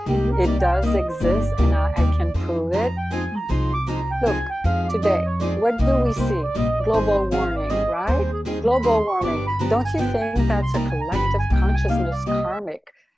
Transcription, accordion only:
X:1
M:3/4
L:1/8
Q:"Swing" 1/4=157
K:Cm
V:1 name="Accordion"
G B (3d g f e c | d6 | z2 b g a b | c' d' b g a g |
f d e _d =d f | e d c d e d | c2 f d e d | c A z =b c' _d' |
d' =b _b a g a | b c' (3b a b =b a | g a f d e =e |]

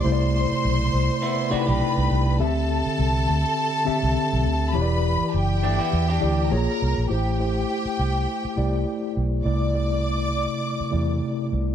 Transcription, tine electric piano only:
X:1
M:4/4
L:1/8
Q:"Swing 16ths" 1/4=102
K:Am
V:1 name="Tine electric piano"
[C,A,Ecd]4 z [C,A,^DE=d]3 | [D,CGe]4 z [D,CGe]3 | [E,EG^cd]4 z [E,EGd] [_B,F_A_d]2 | [A,EGc] [A,EGc]4 [A,EGd]3 |
[C,A,Ed] [C,A,Ed]4 [C,A,Ed]3 |]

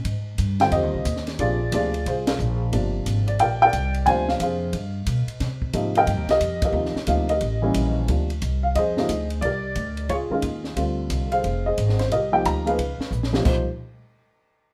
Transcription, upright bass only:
X:1
M:4/4
L:1/8
Q:"Swing" 1/4=179
K:Cm
V:1 name="Upright bass" clef=bass
A,,2 G,,2 (3F,, E,, C,, E,,2 | B,,,2 D,,2 C,,2 B,,,2 | G,,,2 A,,,2 B,,,2 C,,2 | D,,2 F,,2 G,,2 =B,, z |
C,2 A,,2 (3G,, E,, C,, F,,2 | E,, z D,,2 =A,,,2 B,,,2 | D,,2 C,,2 F,,2 D,,2 | C,,2 D,,2 _D,, z E,,2 |
D,,2 C,,2 F,,,2 A,,,2 | C,,2 D,,2 _D,, z B,,,2 | C,, z6 z |]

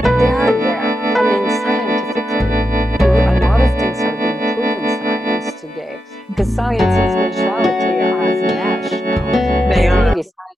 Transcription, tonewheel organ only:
X:1
M:4/4
L:1/8
Q:"Swing 16ths" 1/4=71
K:Bdor
V:1 name="Tonewheel organ"
[A,B,D]4- [A,B,D] [A,B,D]2 [A,B,D] | [A,B,D]4- [A,B,D] z3 | [F,A,C]4- [F,A,C] [F,A,C]2 [F,A,C] |]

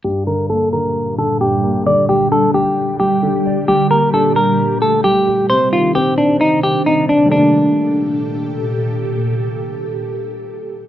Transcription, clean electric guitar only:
X:1
M:4/4
L:1/8
Q:1/4=132
K:Gm
V:1 name="Clean electric guitar"
G B A B2 A G2 | d G A G2 G3 | G B A B2 A G2 | c F G D E G E D |
D6 z2 | z8 |]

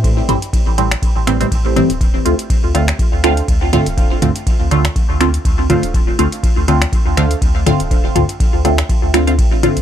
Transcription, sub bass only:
X:1
M:4/4
L:1/16
Q:"Swing 16ths" 1/4=122
K:Dm
V:1 name="Sub bass" clef=bass
A,, z A,,, z2 A,,,2 z2 A,,,2 z A,,,2 z D,,,- | D,,, z D,, z2 D,,2 z2 D,,2 z D,,2 z D,,,- | D,,, z D,, z2 D,,2 z2 D,,2 z D,,2 z D,,,- | D,,, z D,, z2 D,,2 z2 D,,2 z D,,2 z D,,,- |
D,,, z D,, z2 D,,2 z2 D,,3 A,,,2 z A,,, |]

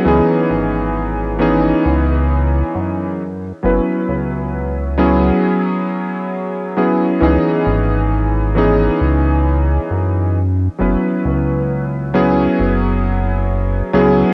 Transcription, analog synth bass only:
X:1
M:4/4
L:1/8
Q:"Swing 16ths" 1/4=67
K:F#dor
V:1 name="Analog synth bass" clef=bass
C,, G,,,3 C,,2 F,,2 | F,,, C,,3 z4 | C,, G,,,3 C,,2 F,,2 | F,,, C,,3 F,,,3 C,, |]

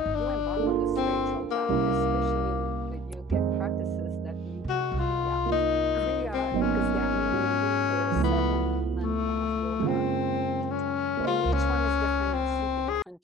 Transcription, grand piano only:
X:1
M:4/4
L:1/8
Q:"Swing" 1/4=74
K:Fphr
V:1 name="Grand piano"
z8 | z8 | z2 (3G A _c z4 | z8 |]
V:2 name="Grand piano"
z [B,=DF=A]3 [=G,B,_D=E]4 | [E,A,CE]4- [E,A,CE] [B,EF]3 | [G,B,_CE]4 [F,=A,C=E]4 | [D,A,B,F]3 [B,c]4- [B,c] |]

